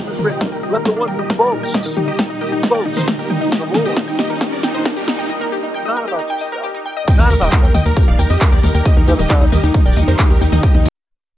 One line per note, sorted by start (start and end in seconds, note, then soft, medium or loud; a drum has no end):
0.00 riser medium
0.08 0.18 A#4 medium
0.08 0.12 D#5 medium
0.08 closed hi-hat soft
0.19 0.29 A#4 medium
0.19 0.23 A#4 medium
0.19 open hi-hat loud
0.19 mid tom medium
0.30 0.36 G4 medium
0.30 0.40 D#5 medium
0.30 0.40 G5 medium
0.30 closed hi-hat soft
0.41 0.45 D#4 loud
0.41 0.51 A#4 medium
0.41 kick loud
0.41 snare soft
0.41 closed hi-hat medium
0.52 0.62 A#4 medium
0.52 0.56 G5 loud
0.52 closed hi-hat soft
0.63 0.73 D#5 medium
0.63 0.70 D#5 medium
0.63 0.73 G5 medium
0.63 open hi-hat medium
0.74 0.84 A#4 medium
0.74 0.81 A#4 medium
0.74 closed hi-hat soft
0.85 0.92 G4 medium
0.85 0.95 A#4 medium
0.85 kick loud
0.85 snare soft
0.85 closed hi-hat medium
0.97 1.01 D#4 medium
0.97 1.07 D5 medium
0.97 1.07 F5 medium
0.97 closed hi-hat soft
1.08 1.18 A#4 medium
1.08 1.12 G5 medium
1.08 open hi-hat loud
1.19 1.29 G4 medium
1.19 1.29 D#5 medium
1.19 1.21 D#5 medium
1.19 closed hi-hat soft
1.30 1.40 A#4 medium
1.30 1.34 A#4 loud
1.30 kick loud
1.30 snare medium
1.30 closed hi-hat medium
1.41 1.45 G4 loud
1.41 1.51 A#4 medium
1.41 1.51 D5 medium
1.41 closed hi-hat soft
1.52 1.59 D#4 medium
1.52 1.62 A#4 medium
1.52 open hi-hat medium
1.63 1.73 A#4 medium
1.63 1.70 G5 medium
1.63 closed hi-hat soft
1.74 1.84 G4 medium
1.74 1.84 D#5 loud
1.74 1.79 D#5 medium
1.74 kick loud
1.74 snare medium
1.74 closed hi-hat medium
1.85 1.95 D#4 medium
1.85 1.90 A#4 loud
1.85 closed hi-hat soft
1.97 2.07 D#4 medium
1.97 1.99 G4 loud
1.97 open hi-hat loud
1.97 mid tom medium
2.08 2.10 D#4 medium
2.08 2.18 G4 medium
2.08 2.18 D#5 medium
2.08 closed hi-hat soft
2.19 2.29 D#4 medium
2.19 2.23 G5 loud
2.19 kick loud
2.19 snare medium
2.19 closed hi-hat medium
2.30 2.40 D#4 medium
2.30 2.33 D#5 medium
2.30 closed hi-hat soft
2.41 2.51 G4 medium
2.41 2.45 A#4 medium
2.41 2.51 D#5 medium
2.41 open hi-hat medium
2.52 2.62 D#4 medium
2.52 2.56 G4 loud
2.52 closed hi-hat soft
2.63 2.70 D#4 medium
2.63 2.73 D#4 medium
2.63 kick loud
2.63 snare medium
2.63 closed hi-hat medium
2.74 2.84 A#4 medium
2.74 2.84 D5 medium
2.74 2.79 G5 loud
2.74 closed hi-hat soft
2.85 2.95 D#4 medium
2.85 2.88 D#5 medium
2.85 open hi-hat loud
2.97 3.07 D#4 medium
2.97 3.03 A#4 loud
2.97 3.07 C5 medium
2.97 closed hi-hat soft
2.97 mid tom medium
3.08 3.18 D#4 medium
3.08 3.12 G4 medium
3.08 kick loud
3.08 snare medium
3.08 closed hi-hat medium
3.08 mid tom medium
3.19 3.21 D#4 medium
3.19 3.29 G4 medium
3.19 3.29 A#4 medium
3.19 closed hi-hat soft
3.30 3.40 D#4 medium
3.30 3.34 G5 medium
3.30 open hi-hat loud
3.30 mid tom medium
3.41 3.51 D#4 medium
3.41 3.45 D#5 loud
3.41 closed hi-hat soft
3.52 3.62 G4 medium
3.52 3.62 D#5 loud
3.52 3.55 G5 medium
3.52 kick loud
3.52 snare medium
3.52 closed hi-hat medium
3.63 3.73 D#4 medium
3.63 3.68 D#5 medium
3.63 closed hi-hat soft
3.74 3.84 D#4 medium
3.74 3.79 A#4 medium
3.74 snare medium
3.74 open hi-hat loud
3.74 mid tom medium
3.85 3.95 G4 medium
3.85 3.92 G4 medium
3.85 3.95 D#5 medium
3.85 closed hi-hat soft
3.97 4.01 D#4 loud
3.97 4.07 D#4 medium
3.97 kick loud
3.97 snare medium
3.97 closed hi-hat medium
4.08 4.18 D#4 medium
4.08 4.12 G5 loud
4.08 closed hi-hat soft
4.19 4.29 G4 medium
4.19 4.29 D#5 medium
4.19 4.25 D#5 medium
4.19 snare medium
4.19 open hi-hat loud
4.30 4.40 D#4 medium
4.30 4.36 A#4 medium
4.30 closed hi-hat soft
4.41 4.51 D#4 medium
4.41 4.48 G4 medium
4.41 kick loud
4.41 snare medium
4.41 closed hi-hat medium
4.52 4.56 D#4 medium
4.52 4.62 A#4 medium
4.52 4.62 D5 medium
4.52 closed hi-hat soft
4.63 4.73 D#4 medium
4.63 4.68 G5 medium
4.63 snare medium
4.63 open hi-hat loud
4.74 4.84 D#4 medium
4.74 4.84 C5 medium
4.74 4.77 D#5 medium
4.74 closed hi-hat soft
4.85 4.96 D#4 medium
4.85 4.90 A#4 loud
4.85 kick loud
4.85 snare medium
4.85 closed hi-hat medium
4.97 5.01 G4 loud
4.97 5.07 G4 medium
4.97 5.07 A#4 medium
4.97 closed hi-hat soft
5.08 5.14 D#4 medium
5.08 5.18 D#4 medium
5.08 snare medium
5.08 open hi-hat loud
5.19 5.29 D#4 medium
5.19 5.25 G5 medium
5.19 closed hi-hat soft
5.30 5.34 D#5 medium
5.41 5.45 A#4 loud
5.52 5.55 G4 loud
5.63 5.66 D#4 medium
5.74 5.79 G5 loud
5.86 5.88 D#5 medium
5.97 6.01 A#4 medium
6.08 6.12 G4 loud
6.19 6.25 D#4 medium
6.30 6.34 G5 loud
6.41 6.44 D#5 medium
6.52 6.59 A#4 loud
6.63 6.68 G4 medium
6.74 6.77 D#4 medium
6.86 6.90 G5 medium
6.97 7.01 D#5 loud
7.08 7.18 D#5 medium
7.08 7.18 G5 loud
7.08 7.10 G5 medium
7.08 kick loud
7.08 closed hi-hat medium
7.08 crash loud
7.08 tambourine soft
7.08 impact medium
7.19 7.26 D#2 medium
7.19 7.29 A#4 medium
7.19 7.23 D#5 medium
7.19 closed hi-hat soft
7.19 mid tom medium
7.30 7.37 D#2 loud
7.30 7.40 A#4 medium
7.30 7.34 A#4 medium
7.30 7.40 A#4 medium
7.30 open hi-hat loud
7.30 tambourine medium
7.41 7.48 D#1 medium
7.41 7.48 G4 medium
7.41 7.51 D#5 medium
7.41 7.51 G5 loud
7.41 closed hi-hat soft
7.41 tambourine soft
7.52 7.57 D#4 loud
7.52 7.62 A#4 medium
7.52 kick loud
7.52 clap loud
7.52 closed hi-hat medium
7.52 tambourine soft
7.63 7.71 D#2 medium
7.63 7.73 A#4 medium
7.63 7.68 G5 loud
7.63 closed hi-hat soft
7.74 7.82 D#2 loud
7.74 7.84 D#5 medium
7.74 7.81 D#5 medium
7.74 7.84 G5 loud
7.74 7.84 G5 medium
7.74 open hi-hat loud
7.74 mid tom medium
7.74 tambourine medium
7.85 7.93 D#2 medium
7.85 7.95 A#4 medium
7.85 7.96 A#4 medium
7.85 7.92 A#4 medium
7.85 closed hi-hat soft
7.85 tambourine soft
7.97 8.03 G4 medium
7.97 8.07 A#4 medium
7.97 kick loud
7.97 closed hi-hat medium
7.97 tambourine soft
8.08 8.15 D#1 medium
8.08 8.12 D#4 medium
8.08 8.18 D5 medium
8.08 8.18 F5 medium
8.08 closed hi-hat soft
8.19 8.26 D#2 loud
8.19 8.29 A#4 medium
8.19 8.23 G5 medium
8.19 open hi-hat loud
8.19 tambourine medium
8.30 8.37 F2 medium
8.30 8.40 G4 medium
8.30 8.40 D#5 medium
8.30 8.33 D#5 medium
8.30 closed hi-hat soft
8.30 tambourine soft
8.41 8.51 A#4 medium
8.41 8.45 A#4 loud
8.41 kick loud
8.41 clap loud
8.41 closed hi-hat medium
8.41 tambourine soft
8.52 8.60 D#2 medium
8.52 8.57 G4 loud
8.52 8.62 A#4 medium
8.52 8.62 D5 medium
8.52 closed hi-hat soft
8.63 8.71 D#2 loud
8.63 8.70 D#4 medium
8.63 8.73 A#4 medium
8.63 open hi-hat loud
8.63 mid tom medium
8.63 tambourine medium
8.74 8.82 D#2 medium
8.74 8.84 A#4 medium
8.74 8.81 G5 medium
8.74 closed hi-hat soft
8.74 tambourine soft
8.85 8.95 G4 medium
8.85 8.95 D#5 loud
8.85 8.90 D#5 medium
8.85 kick loud
8.85 closed hi-hat medium
8.85 tambourine soft
8.97 9.04 D#2 medium
8.97 9.07 D#4 medium
8.97 9.01 A#4 loud
8.97 closed hi-hat soft
8.97 mid tom medium
9.08 9.15 D#2 loud
9.08 9.18 D#4 medium
9.08 9.10 G4 loud
9.08 open hi-hat loud
9.08 tambourine medium
9.19 9.26 D#1 medium
9.19 9.21 D#4 medium
9.19 9.29 G4 medium
9.19 9.29 D#5 loud
9.19 9.29 D#5 medium
9.19 closed hi-hat soft
9.19 mid tom medium
9.19 tambourine soft
9.30 9.40 D#4 medium
9.30 9.34 G5 loud
9.30 kick loud
9.30 clap loud
9.30 closed hi-hat medium
9.30 tambourine soft
9.41 9.48 D#2 medium
9.41 9.51 D#4 medium
9.41 9.44 D#5 medium
9.41 closed hi-hat soft
9.52 9.60 D#2 loud
9.52 9.62 G4 medium
9.52 9.57 A#4 medium
9.52 9.62 D#5 loud
9.52 open hi-hat loud
9.52 mid tom medium
9.52 tambourine medium
9.63 9.71 D#2 medium
9.63 9.73 D#4 medium
9.63 9.68 G4 loud
9.63 closed hi-hat soft
9.63 tambourine soft
9.74 9.84 D#4 medium
9.74 9.81 D#4 medium
9.74 kick loud
9.74 closed hi-hat medium
9.74 tambourine soft
9.85 9.93 D#1 medium
9.85 9.95 A#4 medium
9.85 9.95 D5 medium
9.85 9.90 G5 loud
9.85 closed hi-hat soft
9.97 10.04 D#2 loud
9.97 10.07 D#4 medium
9.97 9.99 D#5 medium
9.97 open hi-hat loud
9.97 tambourine medium
10.08 10.15 F2 medium
10.08 10.18 D#4 medium
10.08 10.14 A#4 loud
10.08 10.18 C5 medium
10.08 closed hi-hat soft
10.08 tambourine soft
10.19 10.29 D#4 medium
10.19 10.23 G4 medium
10.19 kick loud
10.19 clap loud
10.19 closed hi-hat medium
10.19 tambourine soft
10.30 10.37 D#2 medium
10.30 10.33 D#4 medium
10.30 10.40 G4 medium
10.30 10.40 A#4 medium
10.30 closed hi-hat soft
10.41 10.48 D#2 loud
10.41 10.51 D#4 medium
10.41 10.45 G5 medium
10.41 open hi-hat loud
10.41 tambourine medium
10.52 10.60 D#2 medium
10.52 10.62 D#4 medium
10.52 10.56 D#5 loud
10.52 closed hi-hat soft
10.52 mid tom medium
10.52 tambourine soft
10.63 10.73 G4 medium
10.63 10.73 D#5 loud
10.63 10.73 D#5 medium
10.63 10.66 G5 medium
10.63 kick loud
10.63 closed hi-hat medium
10.63 tambourine soft
10.74 10.82 D#2 medium
10.74 10.84 D#4 medium
10.74 10.79 D#5 medium
10.74 closed hi-hat soft
10.74 mid tom medium
10.85 10.88 D#2 loud
10.85 10.88 D#4 medium